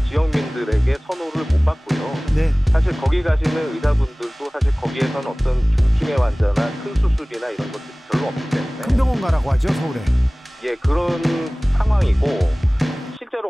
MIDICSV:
0, 0, Header, 1, 3, 480
1, 0, Start_track
1, 0, Tempo, 779221
1, 1642, Time_signature, 4, 2, 24, 8
1, 8112, End_track
2, 0, Start_track
2, 0, Title_t, "Analog synth bass"
2, 0, Program_c, 0, 38
2, 443, Note_on_c, 0, 35, 94
2, 565, Note_off_c, 0, 35, 0
2, 919, Note_on_c, 0, 38, 73
2, 1043, Note_off_c, 0, 38, 0
2, 1401, Note_on_c, 0, 30, 96
2, 1617, Note_off_c, 0, 30, 0
2, 1644, Note_on_c, 0, 33, 93
2, 1766, Note_off_c, 0, 33, 0
2, 2363, Note_on_c, 0, 33, 97
2, 2485, Note_off_c, 0, 33, 0
2, 3323, Note_on_c, 0, 28, 98
2, 3445, Note_off_c, 0, 28, 0
2, 3459, Note_on_c, 0, 33, 85
2, 3548, Note_off_c, 0, 33, 0
2, 3563, Note_on_c, 0, 33, 94
2, 3685, Note_off_c, 0, 33, 0
2, 4282, Note_on_c, 0, 33, 94
2, 4405, Note_off_c, 0, 33, 0
2, 5480, Note_on_c, 0, 35, 98
2, 5604, Note_off_c, 0, 35, 0
2, 6200, Note_on_c, 0, 35, 92
2, 6324, Note_off_c, 0, 35, 0
2, 7163, Note_on_c, 0, 30, 95
2, 7285, Note_off_c, 0, 30, 0
2, 7302, Note_on_c, 0, 35, 88
2, 7390, Note_off_c, 0, 35, 0
2, 7400, Note_on_c, 0, 36, 100
2, 7524, Note_off_c, 0, 36, 0
2, 8112, End_track
3, 0, Start_track
3, 0, Title_t, "Drums"
3, 102, Note_on_c, 9, 36, 85
3, 163, Note_off_c, 9, 36, 0
3, 203, Note_on_c, 9, 51, 85
3, 211, Note_on_c, 9, 38, 110
3, 264, Note_off_c, 9, 51, 0
3, 272, Note_off_c, 9, 38, 0
3, 444, Note_on_c, 9, 51, 64
3, 505, Note_off_c, 9, 51, 0
3, 585, Note_on_c, 9, 51, 40
3, 647, Note_off_c, 9, 51, 0
3, 687, Note_on_c, 9, 51, 81
3, 748, Note_off_c, 9, 51, 0
3, 832, Note_on_c, 9, 38, 45
3, 893, Note_off_c, 9, 38, 0
3, 925, Note_on_c, 9, 51, 61
3, 987, Note_off_c, 9, 51, 0
3, 1166, Note_on_c, 9, 51, 84
3, 1174, Note_on_c, 9, 38, 105
3, 1228, Note_off_c, 9, 51, 0
3, 1236, Note_off_c, 9, 38, 0
3, 1314, Note_on_c, 9, 38, 34
3, 1375, Note_off_c, 9, 38, 0
3, 1404, Note_on_c, 9, 51, 65
3, 1466, Note_off_c, 9, 51, 0
3, 1643, Note_on_c, 9, 36, 101
3, 1645, Note_on_c, 9, 51, 85
3, 1705, Note_off_c, 9, 36, 0
3, 1707, Note_off_c, 9, 51, 0
3, 1792, Note_on_c, 9, 38, 42
3, 1854, Note_off_c, 9, 38, 0
3, 1883, Note_on_c, 9, 36, 89
3, 1884, Note_on_c, 9, 51, 62
3, 1945, Note_off_c, 9, 36, 0
3, 1945, Note_off_c, 9, 51, 0
3, 2023, Note_on_c, 9, 36, 86
3, 2085, Note_off_c, 9, 36, 0
3, 2122, Note_on_c, 9, 51, 85
3, 2130, Note_on_c, 9, 38, 104
3, 2184, Note_off_c, 9, 51, 0
3, 2192, Note_off_c, 9, 38, 0
3, 2364, Note_on_c, 9, 51, 66
3, 2425, Note_off_c, 9, 51, 0
3, 2603, Note_on_c, 9, 51, 79
3, 2664, Note_off_c, 9, 51, 0
3, 2742, Note_on_c, 9, 51, 45
3, 2804, Note_off_c, 9, 51, 0
3, 2840, Note_on_c, 9, 51, 64
3, 2843, Note_on_c, 9, 36, 82
3, 2902, Note_off_c, 9, 51, 0
3, 2904, Note_off_c, 9, 36, 0
3, 2989, Note_on_c, 9, 38, 45
3, 3050, Note_off_c, 9, 38, 0
3, 3081, Note_on_c, 9, 51, 77
3, 3089, Note_on_c, 9, 38, 107
3, 3143, Note_off_c, 9, 51, 0
3, 3151, Note_off_c, 9, 38, 0
3, 3220, Note_on_c, 9, 51, 41
3, 3282, Note_off_c, 9, 51, 0
3, 3320, Note_on_c, 9, 51, 66
3, 3382, Note_off_c, 9, 51, 0
3, 3561, Note_on_c, 9, 51, 85
3, 3562, Note_on_c, 9, 36, 98
3, 3623, Note_off_c, 9, 36, 0
3, 3623, Note_off_c, 9, 51, 0
3, 3709, Note_on_c, 9, 38, 52
3, 3770, Note_off_c, 9, 38, 0
3, 3803, Note_on_c, 9, 36, 89
3, 3804, Note_on_c, 9, 51, 64
3, 3864, Note_off_c, 9, 36, 0
3, 3865, Note_off_c, 9, 51, 0
3, 3941, Note_on_c, 9, 36, 86
3, 4003, Note_off_c, 9, 36, 0
3, 4040, Note_on_c, 9, 51, 86
3, 4048, Note_on_c, 9, 38, 118
3, 4102, Note_off_c, 9, 51, 0
3, 4110, Note_off_c, 9, 38, 0
3, 4286, Note_on_c, 9, 51, 61
3, 4348, Note_off_c, 9, 51, 0
3, 4423, Note_on_c, 9, 51, 44
3, 4485, Note_off_c, 9, 51, 0
3, 4521, Note_on_c, 9, 51, 81
3, 4583, Note_off_c, 9, 51, 0
3, 4673, Note_on_c, 9, 38, 45
3, 4734, Note_off_c, 9, 38, 0
3, 4765, Note_on_c, 9, 51, 66
3, 4827, Note_off_c, 9, 51, 0
3, 5002, Note_on_c, 9, 51, 82
3, 5010, Note_on_c, 9, 38, 115
3, 5064, Note_off_c, 9, 51, 0
3, 5072, Note_off_c, 9, 38, 0
3, 5152, Note_on_c, 9, 38, 35
3, 5214, Note_off_c, 9, 38, 0
3, 5243, Note_on_c, 9, 51, 78
3, 5251, Note_on_c, 9, 38, 106
3, 5305, Note_off_c, 9, 51, 0
3, 5313, Note_off_c, 9, 38, 0
3, 5480, Note_on_c, 9, 51, 84
3, 5481, Note_on_c, 9, 36, 109
3, 5541, Note_off_c, 9, 51, 0
3, 5542, Note_off_c, 9, 36, 0
3, 5630, Note_on_c, 9, 38, 44
3, 5692, Note_off_c, 9, 38, 0
3, 5721, Note_on_c, 9, 36, 88
3, 5723, Note_on_c, 9, 51, 68
3, 5782, Note_off_c, 9, 36, 0
3, 5784, Note_off_c, 9, 51, 0
3, 5860, Note_on_c, 9, 36, 91
3, 5922, Note_off_c, 9, 36, 0
3, 5959, Note_on_c, 9, 51, 86
3, 5967, Note_on_c, 9, 38, 110
3, 6021, Note_off_c, 9, 51, 0
3, 6029, Note_off_c, 9, 38, 0
3, 6200, Note_on_c, 9, 51, 67
3, 6262, Note_off_c, 9, 51, 0
3, 6440, Note_on_c, 9, 51, 76
3, 6502, Note_off_c, 9, 51, 0
3, 6578, Note_on_c, 9, 51, 41
3, 6640, Note_off_c, 9, 51, 0
3, 6680, Note_on_c, 9, 36, 89
3, 6680, Note_on_c, 9, 51, 67
3, 6742, Note_off_c, 9, 36, 0
3, 6742, Note_off_c, 9, 51, 0
3, 6827, Note_on_c, 9, 38, 48
3, 6889, Note_off_c, 9, 38, 0
3, 6921, Note_on_c, 9, 51, 79
3, 6929, Note_on_c, 9, 38, 116
3, 6983, Note_off_c, 9, 51, 0
3, 6991, Note_off_c, 9, 38, 0
3, 7062, Note_on_c, 9, 51, 42
3, 7124, Note_off_c, 9, 51, 0
3, 7160, Note_on_c, 9, 51, 66
3, 7221, Note_off_c, 9, 51, 0
3, 7400, Note_on_c, 9, 51, 84
3, 7401, Note_on_c, 9, 36, 103
3, 7462, Note_off_c, 9, 51, 0
3, 7463, Note_off_c, 9, 36, 0
3, 7550, Note_on_c, 9, 38, 51
3, 7611, Note_off_c, 9, 38, 0
3, 7642, Note_on_c, 9, 36, 86
3, 7644, Note_on_c, 9, 51, 68
3, 7704, Note_off_c, 9, 36, 0
3, 7705, Note_off_c, 9, 51, 0
3, 7782, Note_on_c, 9, 36, 93
3, 7844, Note_off_c, 9, 36, 0
3, 7883, Note_on_c, 9, 51, 82
3, 7891, Note_on_c, 9, 38, 112
3, 7945, Note_off_c, 9, 51, 0
3, 7953, Note_off_c, 9, 38, 0
3, 8112, End_track
0, 0, End_of_file